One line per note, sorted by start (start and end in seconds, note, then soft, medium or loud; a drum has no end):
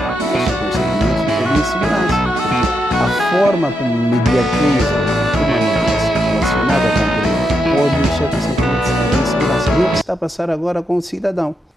0.00 0.11 B1 medium
0.00 0.60 D3 medium
0.00 0.60 F#3 medium
0.00 0.60 A3 medium
0.00 0.10 B3 loud
0.00 0.60 B3 medium
0.00 0.10 D4 loud
0.00 0.11 D4 medium
0.00 0.60 F#4 medium
0.00 0.99 F#4 loud
0.00 0.10 A4 medium
0.00 0.99 F#5 medium
0.09 0.23 F#4 medium
0.19 0.33 F#3 medium
0.19 0.33 B3 medium
0.19 0.33 D4 medium
0.19 0.51 E4 medium
0.19 0.32 A4 medium
0.19 open hi-hat medium
0.19 tambourine medium
0.34 0.43 B2 loud
0.34 0.45 F#3 soft
0.34 0.46 B3 medium
0.34 0.46 D4 medium
0.34 0.46 A4 medium
0.46 0.78 D4 medium
0.46 muted clean electric guitar stroke soft
0.46 kick loud
0.46 snare loud
0.46 closed hi-hat medium
0.46 tambourine medium
0.60 muted clean electric guitar stroke soft
0.74 0.93 B1 medium
0.74 1.01 D3 medium
0.74 1.01 F#3 medium
0.74 1.01 A3 medium
0.74 1.01 B3 medium
0.74 1.47 E4 loud
0.74 1.01 F#4 medium
0.74 open hi-hat medium
0.74 tambourine medium
0.88 muted clean electric guitar stroke medium
1.00 1.20 A1 loud
1.00 1.79 E3 medium
1.00 1.79 G#3 medium
1.00 1.79 C#4 medium
1.00 2.08 E4 medium
1.00 1.80 G#4 medium
1.00 2.07 E5 loud
1.00 muted clean electric guitar stroke soft
1.00 kick loud
1.00 closed hi-hat medium
1.00 tambourine medium
1.14 muted clean electric guitar stroke soft
1.27 1.56 G#2 medium
1.27 1.45 G#3 medium
1.27 1.42 C#4 medium
1.27 1.41 E4 medium
1.27 1.41 G#4 loud
1.27 open hi-hat medium
1.27 tambourine soft
1.42 1.87 F#4 medium
1.42 muted clean electric guitar stroke medium
1.54 muted clean electric guitar stroke soft
1.54 kick loud
1.54 snare loud
1.54 closed hi-hat medium
1.54 tambourine medium
1.68 muted clean electric guitar stroke soft
1.81 2.01 A1 medium
1.81 1.95 G#3 medium
1.81 1.95 C#4 medium
1.81 1.94 E4 medium
1.81 1.94 G#4 loud
1.81 open hi-hat medium
1.81 tambourine medium
1.85 2.11 G#4 medium
1.95 2.07 E3 medium
1.95 2.07 G#3 medium
1.95 2.07 G#3 soft
1.95 2.07 A3 medium
1.95 2.08 C#4 medium
1.95 2.07 C#4 medium
1.95 2.08 E4 medium
1.95 2.08 G#4 medium
1.95 2.07 G#4 medium
1.95 tambourine soft
2.08 2.28 B1 loud
2.08 2.26 F#3 medium
2.08 2.76 F#3 medium
2.08 2.76 A3 medium
2.08 2.26 B3 medium
2.08 2.76 B3 medium
2.08 2.76 D#4 medium
2.08 2.26 D#4 medium
2.08 3.16 F#4 loud
2.08 2.26 A4 loud
2.08 2.77 A4 medium
2.08 2.27 A4 loud
2.08 3.16 F#5 loud
2.08 kick loud
2.08 closed hi-hat medium
2.08 tambourine medium
2.26 2.41 F#4 loud
2.35 2.49 F#3 medium
2.35 2.50 B3 medium
2.35 2.49 D#4 medium
2.35 2.49 A4 medium
2.35 open hi-hat medium
2.35 tambourine medium
2.39 2.92 A4 loud
2.50 2.60 B2 loud
2.50 2.62 F#3 soft
2.50 2.62 B3 medium
2.50 2.63 D#4 medium
2.50 2.63 A4 medium
2.63 kick loud
2.63 snare loud
2.63 closed hi-hat medium
2.63 tambourine loud
2.78 muted clean electric guitar stroke soft
2.89 3.09 B1 medium
2.89 3.17 F#3 medium
2.89 3.17 A3 medium
2.89 3.16 B3 medium
2.89 3.18 D#4 medium
2.89 3.09 F#4 medium
2.89 3.18 A4 medium
2.89 open hi-hat medium
2.89 tambourine medium
3.05 3.19 B4 loud
3.05 muted clean electric guitar stroke medium
3.16 3.95 E3 medium
3.16 3.95 G#3 medium
3.16 3.95 B3 medium
3.16 3.95 D4 medium
3.16 4.24 E4 medium
3.16 3.95 G#4 medium
3.16 3.44 G#4 loud
3.16 4.24 E5 medium
3.32 muted clean electric guitar stroke soft
3.45 3.62 E3 medium
3.45 3.59 B3 medium
3.45 3.58 D4 loud
3.45 3.58 G#4 medium
3.59 muted clean electric guitar stroke soft
3.71 muted clean electric guitar stroke soft
3.86 muted clean electric guitar stroke soft
4.12 4.23 E3 medium
4.12 4.23 G#3 medium
4.12 4.23 B3 medium
4.12 4.23 D4 medium
4.12 4.24 E4 medium
4.12 muted clean electric guitar stroke soft
4.24 4.45 B1 loud
4.24 4.81 F#3 medium
4.24 4.43 F#3 loud
4.24 4.81 A3 medium
4.24 4.81 B3 medium
4.24 5.32 B3 medium
4.24 4.43 B3 loud
4.24 4.83 B3 medium
4.24 4.81 D4 medium
4.24 4.43 D4 loud
4.24 4.32 G#4 medium
4.24 5.32 A4 medium
4.24 4.44 A4 loud
4.24 5.32 D5 loud
4.24 kick loud
4.24 crash loud
4.24 tambourine medium
4.32 4.85 A4 medium
4.52 4.71 B1 loud
4.52 4.66 F#3 medium
4.52 4.66 B3 medium
4.52 4.66 D4 medium
4.52 4.66 A4 medium
4.52 open hi-hat medium
4.52 tambourine medium
4.67 4.79 F#3 soft
4.67 4.79 B3 medium
4.67 4.79 D4 medium
4.67 4.79 A4 medium
4.67 tambourine soft
4.80 5.07 F#1 loud
4.80 5.37 D4 loud
4.80 kick loud
4.80 snare loud
4.80 closed hi-hat medium
4.80 tambourine loud
4.93 5.04 F#3 medium
4.93 5.04 A3 medium
4.93 5.05 B3 medium
4.93 5.05 D4 medium
4.93 5.05 A4 medium
4.93 muted clean electric guitar stroke soft
5.06 5.26 A1 medium
5.06 5.34 F#3 medium
5.06 5.32 A3 medium
5.06 5.34 B3 medium
5.06 5.34 D4 medium
5.06 5.34 A4 loud
5.06 open hi-hat medium
5.06 tambourine medium
5.21 muted clean electric guitar stroke medium
5.33 5.44 A1 loud
5.33 6.23 E3 medium
5.33 6.23 G#3 medium
5.33 6.23 A3 medium
5.33 6.40 A3 loud
5.33 6.23 C#4 medium
5.33 6.45 E4 loud
5.33 6.40 G#4 medium
5.33 6.23 G#4 medium
5.33 6.40 C#5 loud
5.33 muted clean electric guitar stroke soft
5.33 kick loud
5.33 closed hi-hat medium
5.33 tambourine medium
5.48 5.57 A2 loud
5.48 muted clean electric guitar stroke soft
5.60 5.78 E3 medium
5.60 5.75 A3 medium
5.60 5.74 C#4 medium
5.60 5.74 G#4 loud
5.60 open hi-hat medium
5.60 tambourine soft
5.75 5.84 A1 loud
5.75 muted clean electric guitar stroke medium
5.88 6.06 A1 medium
5.88 muted clean electric guitar stroke medium
5.88 kick loud
5.88 snare loud
5.88 closed hi-hat medium
5.88 tambourine loud
6.03 muted clean electric guitar stroke soft
6.15 6.42 A1 loud
6.15 6.30 E3 medium
6.15 6.30 A3 medium
6.15 6.29 C#4 medium
6.15 6.29 G#4 medium
6.15 open hi-hat medium
6.15 tambourine medium
6.29 6.41 E3 medium
6.29 6.42 A3 medium
6.29 6.42 C#4 medium
6.29 6.42 G#4 medium
6.29 tambourine soft
6.41 6.61 B1 loud
6.41 6.48 D3 medium
6.41 6.97 F#3 medium
6.41 6.59 F#3 medium
6.41 6.97 A3 medium
6.41 6.59 B3 loud
6.41 6.98 B3 medium
6.41 7.48 B3 medium
6.41 6.59 D#4 loud
6.41 6.98 F#4 medium
6.41 6.71 F#4 loud
6.41 7.48 A4 medium
6.41 6.60 A4 loud
6.41 7.48 D#5 loud
6.41 kick loud
6.41 closed hi-hat medium
6.41 tambourine medium
6.47 7.00 D#3 medium
6.69 6.88 B1 medium
6.69 6.83 F#3 medium
6.69 6.83 B3 medium
6.69 7.26 D#4 loud
6.69 6.82 D#4 medium
6.69 6.81 A4 medium
6.69 open hi-hat medium
6.69 tambourine medium
6.83 6.95 F#3 medium
6.83 6.96 B3 medium
6.83 6.95 D#4 medium
6.83 6.95 A4 medium
6.96 7.15 A1 loud
6.96 muted clean electric guitar stroke soft
6.96 kick loud
6.96 snare loud
6.96 closed hi-hat medium
6.96 tambourine loud
7.10 7.20 D#3 medium
7.10 7.21 F#3 medium
7.10 7.21 A3 medium
7.10 7.21 B3 medium
7.10 7.21 F#4 medium
7.10 muted clean electric guitar stroke soft
7.22 7.42 B1 medium
7.22 7.50 D#3 medium
7.22 7.50 F#3 medium
7.22 7.50 A3 medium
7.22 7.48 B3 medium
7.22 7.50 D#4 loud
7.22 8.32 E4 loud
7.22 open hi-hat medium
7.22 tambourine medium
7.37 muted clean electric guitar stroke soft
7.49 7.60 E2 loud
7.49 8.39 D3 medium
7.49 8.39 E3 medium
7.49 8.39 G#3 medium
7.49 8.39 B3 medium
7.49 8.57 B3 medium
7.49 7.57 D4 medium
7.49 8.56 G#4 medium
7.49 8.56 E5 loud
7.49 kick loud
7.49 closed hi-hat medium
7.49 tambourine medium
7.57 8.43 E4 medium
7.65 7.74 E3 loud
7.65 muted clean electric guitar stroke soft
7.77 7.94 E3 medium
7.77 7.91 B3 loud
7.77 7.91 D4 medium
7.77 7.90 G#4 medium
7.77 open hi-hat medium
7.77 tambourine medium
7.91 8.01 E2 medium
7.91 muted clean electric guitar stroke soft
8.03 8.23 E2 loud
8.03 muted clean electric guitar stroke soft
8.03 kick loud
8.03 snare loud
8.03 closed hi-hat medium
8.03 tambourine loud
8.18 muted clean electric guitar stroke soft
8.31 8.51 A1 medium
8.31 open hi-hat medium
8.31 tambourine medium
8.45 muted clean electric guitar stroke soft
8.45 tambourine soft
8.57 8.77 B1 loud
8.57 9.13 D3 medium
8.57 9.14 F#3 medium
8.57 8.75 F#3 medium
8.57 9.14 A3 medium
8.57 9.14 B3 medium
8.57 8.75 B3 loud
8.57 9.65 B3 loud
8.57 8.75 D4 loud
8.57 9.14 F#4 medium
8.57 8.76 A4 loud
8.57 9.65 A4 medium
8.57 9.65 D5 loud
8.57 kick loud
8.57 closed hi-hat medium
8.57 tambourine medium
8.62 9.17 B3 loud
8.84 9.05 B1 loud
8.84 8.99 F#3 medium
8.84 8.98 B3 medium
8.84 8.98 D4 medium
8.84 8.97 A4 medium
8.84 open hi-hat medium
8.84 tambourine medium
8.99 9.10 F#3 medium
8.99 9.11 B3 medium
8.99 9.11 D4 medium
8.99 9.11 A4 medium
8.99 tambourine soft
9.11 9.40 A1 loud
9.11 9.71 D4 medium
9.11 muted clean electric guitar stroke medium
9.11 kick loud
9.11 snare loud
9.11 closed hi-hat medium
9.11 tambourine medium
9.26 9.37 D3 medium
9.26 9.37 F#3 medium
9.26 9.37 A3 medium
9.26 9.37 B3 medium
9.26 9.37 F#4 medium
9.26 muted clean electric guitar stroke soft
9.38 9.59 B1 medium
9.38 9.66 D3 medium
9.38 9.66 F#3 medium
9.38 9.65 A3 medium
9.38 9.65 B3 medium
9.38 9.67 F#4 loud
9.38 open hi-hat medium
9.38 tambourine medium
9.53 muted clean electric guitar stroke medium
9.66 9.96 A1 loud
9.66 10.01 E3 medium
9.66 10.01 G#3 medium
9.66 10.01 A3 medium
9.66 9.74 B3 medium
9.66 10.01 E4 loud
9.66 10.01 G#4 loud
9.66 10.01 C#5 loud
9.66 muted clean electric guitar stroke soft
9.66 kick loud
9.66 closed hi-hat medium
9.66 tambourine medium
9.73 10.01 C#4 medium
9.80 muted clean electric guitar stroke medium
9.93 10.01 A2 medium
9.93 10.01 E3 medium
9.93 10.01 A3 medium
9.93 10.01 C#4 medium
9.93 10.01 G#4 medium
9.93 open hi-hat medium
9.93 tambourine medium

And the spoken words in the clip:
mexem com os sentimentos de insegurança. Por exemplo, a forma como mediatizam uma notícia relacionada com crime pode mexer com sentimentos de insegurança. E é o que está a passar agora com o cidadão.